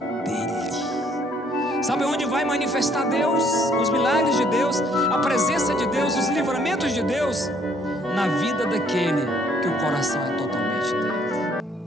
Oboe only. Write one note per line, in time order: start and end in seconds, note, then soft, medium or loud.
0.00 0.11 E5 soft
0.10 0.21 F#5 soft
0.19 0.29 E5 soft
0.30 0.42 F#5 soft
0.40 0.52 E5 soft
0.50 0.62 F#5 soft
0.61 0.70 E5 soft
0.71 0.83 B4 soft
0.81 0.93 D5 soft
0.92 1.04 B4 soft
1.02 1.11 D5 soft
1.12 1.24 B4 medium
1.23 1.34 D5 soft
1.32 1.44 B4 soft
1.42 1.52 D5 soft
1.52 1.64 B4 soft
1.62 1.74 D5 soft
1.72 1.84 B4 soft
1.82 1.91 D5 soft
1.92 2.04 B4 medium
2.03 2.14 D5 soft
2.13 2.24 B4 medium
2.23 2.32 D5 soft
2.32 2.44 B4 medium
2.42 2.54 D5 medium
2.53 2.64 B4 medium
2.62 2.71 D5 medium
2.72 2.84 B4 medium
2.82 2.94 D5 soft
2.93 3.04 B4 medium
3.03 3.12 D5 medium
3.12 3.21 E5 medium
3.33 3.42 E5 medium
3.53 3.62 E5 medium
3.72 3.81 E5 medium
3.92 4.01 E5 medium
4.13 4.22 E5 medium
4.32 4.42 B4 medium
4.52 4.62 B4 medium
4.73 4.82 B4 medium
4.94 5.03 B4 medium
5.14 5.23 B4 medium
5.34 5.43 B4 medium
5.54 5.63 B4 medium
5.75 5.84 B4 medium
5.95 6.04 C#5 medium
6.15 6.25 C#5 medium
6.36 6.46 A#4 medium
6.57 6.66 A#4 medium
6.78 6.88 B4 medium
6.99 7.09 B4 medium
7.20 7.30 B4 soft
7.41 7.51 B4 soft
7.62 7.71 B4 soft
7.84 7.93 B4 soft
8.04 8.67 F#4 medium
8.65 8.87 B4 medium
8.86 9.05 A4 medium
9.06 9.15 G4 medium
9.27 9.49 F#4 medium
9.48 9.69 E4 medium
9.67 10.08 F#4 medium
10.08 10.17 G4 medium
10.28 10.38 F#4 medium
10.49 11.12 F#4 medium
11.10 11.32 B4 medium
11.31 11.51 A4 medium
11.51 11.60 G4 medium